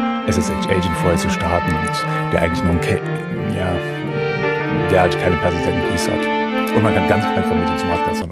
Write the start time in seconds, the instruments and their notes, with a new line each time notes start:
Already playing: cello A#3, viola C4, violin G5
0.25 cello A3, viola A4, violin C5
0.42 cello G3
0.59 cello F3
0.94 cello D#3
1.11 cello G3
1.29 cello F3, violin D5
1.36 violin D#5
1.45 violin D5
1.53 violin D#5
1.61 cello D#3, violin D5
1.69 violin D#5
1.77 cello D3, violin D5
1.98 cello D#3, violin C5
2.06 violin D5
2.14 violin C5
2.22 violin D5
2.31 cello F3, violin C5
2.39 violin D5
2.46 cello C3, violin C5
2.67 cello D3, viola G4, violin A#4
2.75 violin A4
2.82 violin A#4
3.02 cello D#3, viola F4
3.20 cello F3
3.37 cello D3, viola G4, violin D5
3.73 viola F4
3.90 viola D#4
4.08 cello D3, viola G4, violin A#4
4.43 viola D4
4.60 viola D#4
4.77 viola F4, violin A4 D5
5.12 viola G4
5.30 viola A4
5.47 cello C3, viola G4
5.82 cello A3, viola F4
6.00 viola D#4
6.17 viola D4
6.52 viola C4
6.69 viola D#4
6.87 viola D4, violin F#5
7.22 viola C4
7.39 viola A#3
7.56 viola C4, violin A5
7.91 viola D4
8.08 viola A3